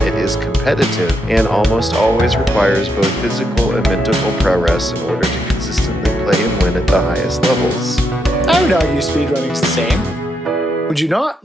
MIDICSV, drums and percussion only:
0, 0, Header, 1, 2, 480
1, 0, Start_track
1, 0, Tempo, 550459
1, 239, Time_signature, 4, 2, 24, 8
1, 9518, End_track
2, 0, Start_track
2, 0, Title_t, "Drums"
2, 0, Note_on_c, 9, 36, 98
2, 0, Note_on_c, 9, 42, 74
2, 83, Note_off_c, 9, 42, 0
2, 85, Note_off_c, 9, 36, 0
2, 235, Note_on_c, 9, 42, 86
2, 322, Note_off_c, 9, 42, 0
2, 473, Note_on_c, 9, 42, 73
2, 477, Note_on_c, 9, 36, 85
2, 560, Note_off_c, 9, 42, 0
2, 564, Note_off_c, 9, 36, 0
2, 713, Note_on_c, 9, 42, 73
2, 714, Note_on_c, 9, 38, 108
2, 800, Note_off_c, 9, 42, 0
2, 801, Note_off_c, 9, 38, 0
2, 954, Note_on_c, 9, 42, 64
2, 955, Note_on_c, 9, 36, 88
2, 1041, Note_off_c, 9, 42, 0
2, 1042, Note_off_c, 9, 36, 0
2, 1194, Note_on_c, 9, 42, 91
2, 1196, Note_on_c, 9, 36, 84
2, 1282, Note_off_c, 9, 42, 0
2, 1283, Note_off_c, 9, 36, 0
2, 1435, Note_on_c, 9, 36, 98
2, 1435, Note_on_c, 9, 42, 66
2, 1522, Note_off_c, 9, 36, 0
2, 1522, Note_off_c, 9, 42, 0
2, 1675, Note_on_c, 9, 38, 46
2, 1762, Note_off_c, 9, 38, 0
2, 1915, Note_on_c, 9, 45, 78
2, 2002, Note_off_c, 9, 45, 0
2, 2036, Note_on_c, 9, 43, 76
2, 2123, Note_off_c, 9, 43, 0
2, 2155, Note_on_c, 9, 49, 83
2, 2156, Note_on_c, 9, 36, 109
2, 2243, Note_off_c, 9, 36, 0
2, 2243, Note_off_c, 9, 49, 0
2, 2396, Note_on_c, 9, 42, 70
2, 2484, Note_off_c, 9, 42, 0
2, 2518, Note_on_c, 9, 42, 50
2, 2605, Note_off_c, 9, 42, 0
2, 2637, Note_on_c, 9, 42, 73
2, 2639, Note_on_c, 9, 38, 107
2, 2724, Note_off_c, 9, 42, 0
2, 2726, Note_off_c, 9, 38, 0
2, 2877, Note_on_c, 9, 42, 69
2, 2964, Note_off_c, 9, 42, 0
2, 3117, Note_on_c, 9, 36, 89
2, 3117, Note_on_c, 9, 42, 94
2, 3204, Note_off_c, 9, 36, 0
2, 3204, Note_off_c, 9, 42, 0
2, 3357, Note_on_c, 9, 36, 98
2, 3359, Note_on_c, 9, 42, 65
2, 3444, Note_off_c, 9, 36, 0
2, 3446, Note_off_c, 9, 42, 0
2, 3596, Note_on_c, 9, 38, 101
2, 3600, Note_on_c, 9, 42, 80
2, 3684, Note_off_c, 9, 38, 0
2, 3687, Note_off_c, 9, 42, 0
2, 3839, Note_on_c, 9, 42, 82
2, 3840, Note_on_c, 9, 36, 86
2, 3926, Note_off_c, 9, 42, 0
2, 3927, Note_off_c, 9, 36, 0
2, 4079, Note_on_c, 9, 36, 109
2, 4081, Note_on_c, 9, 42, 86
2, 4166, Note_off_c, 9, 36, 0
2, 4169, Note_off_c, 9, 42, 0
2, 4320, Note_on_c, 9, 42, 71
2, 4407, Note_off_c, 9, 42, 0
2, 4558, Note_on_c, 9, 42, 73
2, 4560, Note_on_c, 9, 38, 105
2, 4645, Note_off_c, 9, 42, 0
2, 4647, Note_off_c, 9, 38, 0
2, 4798, Note_on_c, 9, 36, 94
2, 4800, Note_on_c, 9, 42, 67
2, 4885, Note_off_c, 9, 36, 0
2, 4887, Note_off_c, 9, 42, 0
2, 4920, Note_on_c, 9, 42, 50
2, 5007, Note_off_c, 9, 42, 0
2, 5038, Note_on_c, 9, 42, 96
2, 5039, Note_on_c, 9, 36, 94
2, 5126, Note_off_c, 9, 36, 0
2, 5126, Note_off_c, 9, 42, 0
2, 5279, Note_on_c, 9, 36, 93
2, 5281, Note_on_c, 9, 42, 67
2, 5366, Note_off_c, 9, 36, 0
2, 5368, Note_off_c, 9, 42, 0
2, 5517, Note_on_c, 9, 38, 113
2, 5521, Note_on_c, 9, 42, 82
2, 5604, Note_off_c, 9, 38, 0
2, 5608, Note_off_c, 9, 42, 0
2, 5759, Note_on_c, 9, 42, 84
2, 5761, Note_on_c, 9, 36, 91
2, 5846, Note_off_c, 9, 42, 0
2, 5848, Note_off_c, 9, 36, 0
2, 5998, Note_on_c, 9, 54, 49
2, 6000, Note_on_c, 9, 36, 102
2, 6001, Note_on_c, 9, 42, 84
2, 6085, Note_off_c, 9, 54, 0
2, 6087, Note_off_c, 9, 36, 0
2, 6088, Note_off_c, 9, 42, 0
2, 6238, Note_on_c, 9, 42, 72
2, 6241, Note_on_c, 9, 54, 42
2, 6325, Note_off_c, 9, 42, 0
2, 6328, Note_off_c, 9, 54, 0
2, 6478, Note_on_c, 9, 42, 76
2, 6479, Note_on_c, 9, 54, 80
2, 6480, Note_on_c, 9, 38, 110
2, 6565, Note_off_c, 9, 42, 0
2, 6566, Note_off_c, 9, 54, 0
2, 6567, Note_off_c, 9, 38, 0
2, 6719, Note_on_c, 9, 54, 49
2, 6722, Note_on_c, 9, 42, 70
2, 6806, Note_off_c, 9, 54, 0
2, 6809, Note_off_c, 9, 42, 0
2, 6957, Note_on_c, 9, 42, 95
2, 6957, Note_on_c, 9, 54, 48
2, 6959, Note_on_c, 9, 36, 89
2, 7044, Note_off_c, 9, 54, 0
2, 7045, Note_off_c, 9, 42, 0
2, 7046, Note_off_c, 9, 36, 0
2, 7195, Note_on_c, 9, 54, 39
2, 7198, Note_on_c, 9, 36, 98
2, 7201, Note_on_c, 9, 42, 67
2, 7282, Note_off_c, 9, 54, 0
2, 7285, Note_off_c, 9, 36, 0
2, 7288, Note_off_c, 9, 42, 0
2, 7437, Note_on_c, 9, 38, 107
2, 7437, Note_on_c, 9, 54, 75
2, 7441, Note_on_c, 9, 42, 82
2, 7524, Note_off_c, 9, 38, 0
2, 7524, Note_off_c, 9, 54, 0
2, 7528, Note_off_c, 9, 42, 0
2, 7675, Note_on_c, 9, 54, 52
2, 7679, Note_on_c, 9, 36, 105
2, 7680, Note_on_c, 9, 42, 87
2, 7762, Note_off_c, 9, 54, 0
2, 7766, Note_off_c, 9, 36, 0
2, 7767, Note_off_c, 9, 42, 0
2, 7915, Note_on_c, 9, 54, 46
2, 7920, Note_on_c, 9, 42, 91
2, 8002, Note_off_c, 9, 54, 0
2, 8007, Note_off_c, 9, 42, 0
2, 8156, Note_on_c, 9, 42, 78
2, 8159, Note_on_c, 9, 54, 43
2, 8243, Note_off_c, 9, 42, 0
2, 8247, Note_off_c, 9, 54, 0
2, 8394, Note_on_c, 9, 42, 75
2, 8394, Note_on_c, 9, 54, 74
2, 8396, Note_on_c, 9, 38, 114
2, 8481, Note_off_c, 9, 42, 0
2, 8481, Note_off_c, 9, 54, 0
2, 8483, Note_off_c, 9, 38, 0
2, 8635, Note_on_c, 9, 54, 49
2, 8636, Note_on_c, 9, 36, 98
2, 8637, Note_on_c, 9, 42, 73
2, 8722, Note_off_c, 9, 54, 0
2, 8723, Note_off_c, 9, 36, 0
2, 8725, Note_off_c, 9, 42, 0
2, 8757, Note_on_c, 9, 42, 49
2, 8845, Note_off_c, 9, 42, 0
2, 9518, End_track
0, 0, End_of_file